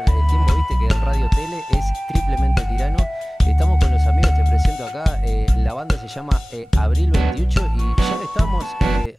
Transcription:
0.07 sub bass D2, flute B5, kick, closed hi-hat
0.29 closed hi-hat
0.48 kick, cross-stick, closed hi-hat
0.71 sub bass B1, closed hi-hat
0.90 sub bass A1, flute A5, kick, cross-stick, closed hi-hat
1.13 closed hi-hat
1.32 kick, open hi-hat
1.73 sub bass G1, flute G5, kick, closed hi-hat
1.95 closed hi-hat
2.15 sub bass F#1, kick, closed hi-hat
2.37 sub bass B1, closed hi-hat
2.57 sub bass G1, flute F#5, kick, cross-stick, closed hi-hat
2.78 closed hi-hat
2.98 flute E5, kick, closed hi-hat
3.21 closed hi-hat
3.40 sub bass D2, flute F#5, kick, closed hi-hat
3.62 closed hi-hat
3.81 kick, cross-stick, closed hi-hat
4.04 closed hi-hat
4.23 kick, cross-stick, closed hi-hat
4.46 closed hi-hat
4.65 kick, open hi-hat
4.88 closed hi-hat
5.06 sub bass G1, kick, closed hi-hat
5.27 closed hi-hat
5.48 sub bass B1, kick, closed hi-hat
5.70 closed hi-hat
5.90 kick, cross-stick, closed hi-hat
6.11 closed hi-hat
6.31 kick, open hi-hat
6.54 closed hi-hat
6.73 sub bass D2, kick, closed hi-hat, low conga
6.95 closed hi-hat
7.14 clean electric guitar F#3 B3 D4 F#4, kick, closed hi-hat, high conga, low conga
7.37 sub bass B1, closed hi-hat
7.56 sub bass A1, flute A5, kick, cross-stick, closed hi-hat
7.78 flute C#6, closed hi-hat
7.98 clean electric guitar F#3 B3 D4 F#4, kick, open hi-hat
8.39 sub bass G1, flute B5, kick, closed hi-hat, low conga
8.60 flute A5, muted clean electric guitar stroke, closed hi-hat
8.81 sub bass F#1, clean electric guitar F#3 B3 D4 F#4, kick, open hi-hat, low conga

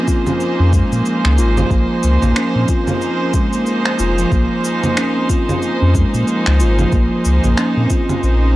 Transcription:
Already playing: string section F3 A#3 D#4 F4 G#4 C5
0.08 steel tongue drum F4, kick, shaker
0.27 low conga, shaker
0.40 shaker
0.59 sub bass F2, steel tongue drum C#4
0.73 steel tongue drum G#3, kick, shaker
0.92 sub bass A#2, steel tongue drum A#3, shaker
1.06 shaker
1.25 sub bass C#2, finger snap
1.38 sub bass G#1, steel tongue drum F4, shaker
1.57 steel tongue drum F3, low conga, shaker
1.71 sub bass A#1, steel tongue drum A#3, kick, shaker
2.03 sub bass C#2, shaker
2.22 sub bass A#1, steel tongue drum A#3, low conga, shaker
2.36 steel tongue drum C#4, finger snap, shaker
2.55 sub bass A#2, steel tongue drum C4
2.68 steel tongue drum F4, kick, shaker
2.87 low conga, shaker
3.01 shaker
3.21 steel tongue drum C#4
3.34 steel tongue drum G#3, kick, shaker
3.53 steel tongue drum A#3, shaker
3.66 shaker
3.85 finger snap
3.99 sub bass F1, steel tongue drum F4, shaker
4.18 steel tongue drum F3, shaker
4.32 sub bass A#1, steel tongue drum A#3, kick, shaker
4.64 shaker
4.83 steel tongue drum A#3, low conga, shaker
4.97 steel tongue drum C#4, finger snap, shaker
5.17 steel tongue drum C4
5.30 steel tongue drum F4, kick, shaker
5.49 low conga, shaker
5.62 shaker
5.82 sub bass F2, steel tongue drum C#4
5.95 steel tongue drum G#3, kick, shaker
6.14 sub bass A#2, steel tongue drum A#3, shaker
6.28 shaker
6.46 sub bass C#2, finger snap
6.60 sub bass G#1, steel tongue drum F4, shaker
6.79 steel tongue drum F3, low conga, shaker
6.92 sub bass A#1, steel tongue drum A#3, kick, shaker
7.25 sub bass C#2, shaker
7.44 sub bass A#1, steel tongue drum A#3, low conga, shaker
7.57 steel tongue drum C#4, finger snap, shaker
7.77 sub bass A#2, steel tongue drum C4
7.90 steel tongue drum F4, kick, shaker
8.09 low conga, shaker
8.23 sub bass A#1, shaker
8.42 steel tongue drum C#4

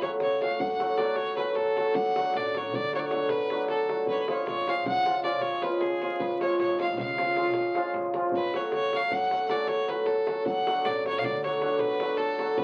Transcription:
0.02 hammered dulcimer F#3 A3 C#4 F#4, fiddle C#5, davul high
0.20 upright bass C#2, fiddle C#5, davul high
0.41 hammered dulcimer F#3 A3 C#4 F#4, fiddle F5, davul high
0.60 upright bass F#2, fiddle F#5, davul low
0.79 hammered dulcimer F#3 A3 C#4 F#4, davul high
0.97 hammered dulcimer F#3 A3 C#4 F#4, fiddle D5, davul high
1.16 upright bass C#2, fiddle C#5, davul high
1.36 hammered dulcimer F#3 A3 C#4 F#4, fiddle B4, davul high
1.55 upright bass F#2, fiddle A4, davul high
1.66 davul high
1.75 hammered dulcimer F#3 A3 C#4 F#4, davul high
1.95 upright bass D2, fiddle F#5, davul low
2.05 davul high
2.15 hammered dulcimer F#3 A3 D4 F#4, davul high
2.34 upright bass A1, fiddle D5, davul high
2.55 hammered dulcimer F#3 A3 D4 F#4, fiddle C#5, davul high
2.74 upright bass D2, fiddle D5, davul low
2.93 hammered dulcimer F#3 A3 D4 F#4, fiddle C#5, davul high
2.99 fiddle D5
3.07 fiddle C#5
3.11 hammered dulcimer F#3 A3 D4 F#4, davul high
3.29 upright bass A1, fiddle B4, davul high
3.50 hammered dulcimer F#3 A3 D4 F#4, davul high
3.67 upright bass D2, fiddle A4, davul high
3.79 davul high
3.88 hammered dulcimer F#3 A3 D4 F#4, davul high
4.07 upright bass C#2, fiddle B4, davul low
4.11 fiddle C#5
4.18 fiddle B4, davul high
4.27 hammered dulcimer F3 G#3 C#4 F4, fiddle C#5, davul high
4.47 upright bass G#1, fiddle C#5, davul high
4.67 hammered dulcimer F3 G#3 C#4 F4, fiddle F5, davul high
4.86 upright bass C#2, fiddle F#5, davul low
5.05 hammered dulcimer F3 G#3 C#4 F4, davul high
5.23 hammered dulcimer F3 G#3 C#4 F4, fiddle D5, davul high
5.41 upright bass G#1, fiddle C#5, davul high
5.62 hammered dulcimer F3 G#3 C#4 F4, fiddle B4, davul high
5.80 upright bass C#2, fiddle G#4, davul high
5.91 davul high
6.01 hammered dulcimer F3 G#3 C#4 F4, davul high
6.20 upright bass C#2, fiddle B4, davul low
6.30 davul high
6.40 hammered dulcimer F3 G#3 C#4 F4, fiddle C#5, davul high
6.50 davul high
6.59 upright bass G#1, fiddle C#5, davul high
6.70 davul high
6.78 hammered dulcimer F3 G#3 C#4 F4, fiddle F5, davul high
6.89 davul high
6.98 upright bass C#2, fiddle F5, davul low
7.08 davul high
7.18 hammered dulcimer F3 G#3 C#4 F4, davul high
7.27 davul high
7.36 hammered dulcimer F3 G#3 C#4 F4, davul high
7.45 davul high
7.54 upright bass G#1, davul high
7.64 davul high
7.74 hammered dulcimer F3 G#3 C#4 F4, davul high
7.85 davul high
7.94 upright bass C#2, davul high, davul low
8.05 davul high
8.13 hammered dulcimer F3 G#3 C#4 F4, davul high
8.32 upright bass F#2, fiddle B4, davul low
8.43 davul high
8.53 hammered dulcimer F#3 A3 C#4 F#4, fiddle C#5, davul high
8.72 upright bass C#2, fiddle C#5, davul high
8.92 hammered dulcimer F#3 A3 C#4 F#4, davul high
8.96 fiddle F5
9.11 upright bass F#2, fiddle F#5, davul low
9.31 hammered dulcimer F#3 A3 C#4 F#4, davul high
9.48 hammered dulcimer F#3 A3 C#4 F#4, fiddle D5, davul high
9.67 upright bass C#2, fiddle C#5, davul high
9.87 hammered dulcimer F#3 A3 C#4 F#4, fiddle B4, davul high
10.06 upright bass F2, fiddle A4, davul high
10.17 davul high
10.27 hammered dulcimer F#3 A3 C#4 F#4, davul high
10.46 upright bass D2, fiddle F#5, davul low
10.57 davul high
10.67 hammered dulcimer F#3 A3 D4 F#4, davul high
10.85 upright bass A1, fiddle D5, davul high
11.05 hammered dulcimer F#3 A3 D4 F#4, fiddle C#5, davul high
11.18 fiddle F5
11.24 upright bass D2, fiddle D5, davul low
11.43 hammered dulcimer F#3 A3 D4 F#4, fiddle C#5, davul high
11.61 hammered dulcimer F#3 A3 D4 F#4, davul high
11.79 upright bass A1, fiddle B4, davul high
12.00 hammered dulcimer F#3 A3 D4 F#4, davul high
12.18 upright bass D2, fiddle A4, davul high
12.29 davul high
12.39 hammered dulcimer F#3 A3 D4 F#4, davul high
12.58 upright bass C#2, fiddle B4, davul low

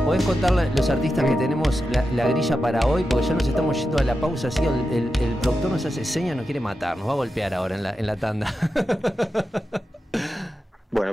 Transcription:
Already playing: picked electric bass G#1, upright piano G#2 B3 D#4 G#4 B4 D#5
0.19 picked electric bass G#1, snare
0.48 picked electric bass G#1, kick
0.76 upright piano G2 A#3 D#4 G4 D#5, kick
1.21 upright piano A#3 D#4 G4 D#5
1.65 kick
1.94 kick
2.23 upright piano A#3 D#4 G4 D#5
2.82 kick
3.10 upright piano G2 A#3 D#4 G4 D#5, kick
3.40 kick
3.53 upright piano A#3 D#4 G4 D#5
3.98 kick
4.56 upright piano A#3 D#4 G4 D#5, kick
5.15 kick
5.40 upright piano G#1 C4 D#4, kick, ride bell
5.44 upright piano G#4 D#5

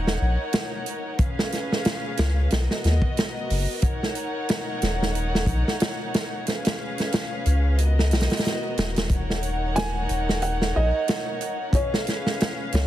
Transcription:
Already playing: sub bass D#1, violin section D#4 A#4 C#5 F#5
0.07 snare
0.21 sub bass A#1
0.53 snare, closed hi-hat
0.86 closed hi-hat
1.19 violin section C#4 G#4 B4 F5, kick, closed hi-hat
1.39 snare
1.52 snare, closed hi-hat
1.72 snare
1.85 snare, closed hi-hat
2.17 sub bass C#2, snare, closed hi-hat
2.51 sub bass B1, violin section B3 F#4 A#4 D#5, snare, closed hi-hat
2.71 snare
2.84 sub bass D#2, snare, closed hi-hat
3.02 kick
3.17 snare, closed hi-hat
3.50 sub bass F#1, open hi-hat
3.82 violin section D#4 C#5 F#5, kick, closed hi-hat
4.03 snare
4.15 closed hi-hat
4.49 snare, closed hi-hat
4.82 sub bass D#1, snare, closed hi-hat
5.02 snare
5.15 closed hi-hat
5.35 snare
5.46 sub bass A#1, kick, closed hi-hat
5.68 snare
5.80 snare, closed hi-hat
6.14 snare, closed hi-hat
6.46 violin section C#4 G#4 B4 F5, snare, closed hi-hat
6.65 snare, closed hi-hat
6.98 snare, closed hi-hat
7.12 snare, closed hi-hat
7.46 sub bass C#2, closed hi-hat
7.78 violin section B3 F#4 A#4 D#5, closed hi-hat
7.99 snare
8.11 sub bass B1, snare, closed hi-hat
8.20 snare, closed hi-hat
8.30 snare, closed hi-hat
8.37 snare, closed hi-hat
8.45 snare, closed hi-hat
8.78 sub bass D#1, snare, closed hi-hat
8.96 snare, closed hi-hat
9.09 violin section D#4 A#4 C#5 F#5, kick, closed hi-hat
9.30 snare
9.43 closed hi-hat
9.76 felt piano G#5, snare, closed hi-hat
10.09 sub bass D#1, closed hi-hat
10.29 snare
10.42 felt piano F#5, closed hi-hat
10.62 snare
10.76 sub bass A#1, felt piano D#5
11.08 snare, closed hi-hat
11.41 closed hi-hat
11.73 violin section C#4 G#4 B4 F5, felt piano C#5, kick, closed hi-hat
11.94 snare
12.07 snare, closed hi-hat
12.27 snare
12.40 snare, closed hi-hat
12.72 sub bass C#2, snare, closed hi-hat

